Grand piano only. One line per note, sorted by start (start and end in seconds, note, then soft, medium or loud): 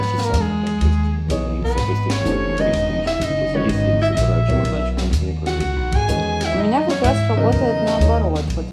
1.29 2.04 E3 medium
1.29 2.04 B3 medium
1.29 2.04 D#4 medium
1.29 2.04 G#4 medium
1.29 2.04 C#5 medium
2.25 2.55 E3 medium
2.25 2.55 A3 medium
2.25 2.55 D4 medium
2.25 2.55 G4 soft
2.25 2.56 C5 medium
2.59 3.00 D#3 medium
2.59 3.00 G#3 medium
2.59 3.00 C#4 medium
2.59 3.00 F#4 medium
2.59 3.00 B4 medium
3.54 4.14 D#3 medium
3.54 4.14 G#3 medium
3.54 4.14 C#4 medium
3.54 4.15 F#4 medium
3.54 4.14 B4 medium
4.48 5.09 F#3 medium
4.48 5.09 B3 medium
4.48 5.09 E4 medium
4.48 5.10 A#4 medium
4.48 5.10 E5 medium
6.08 6.82 D#3 medium
6.08 6.83 G#3 medium
6.08 6.83 C#4 medium
6.08 6.83 F#4 medium
6.08 6.83 B4 medium
7.37 7.97 C#3 medium
7.37 7.98 E3 medium
7.37 7.97 F#3 medium
7.37 7.97 B3 medium
7.37 7.98 A#4 medium
8.00 8.71 A#3 medium
8.00 8.71 D#4 soft
8.00 8.71 E4 medium
8.00 8.71 G#4 medium
8.00 8.71 C#5 medium